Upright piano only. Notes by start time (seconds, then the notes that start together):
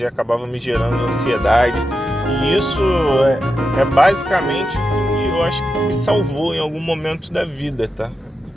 0.90 C#4 F4 A#4
1.07 C#4 F4 A#4
1.74 C#4 F4 A#4
2.23 C4 D#4 G#4
2.41 C4 D#4 G#4
3.07 C4 D#4 G#4
3.57 C#4 F4 A#4
3.73 C#4 F4 A#4
4.40 C#4 F4 G#4
4.90 C4 D#4 G#4
5.07 C4 D#4 G#4
5.75 C4 D#4 G#4
6.08 C#4 F4 A#4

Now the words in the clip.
e acabava me gerando ansiedade. E isso é, é basicamente o que me, eu acho que me salvou em algum momento da vida, tá?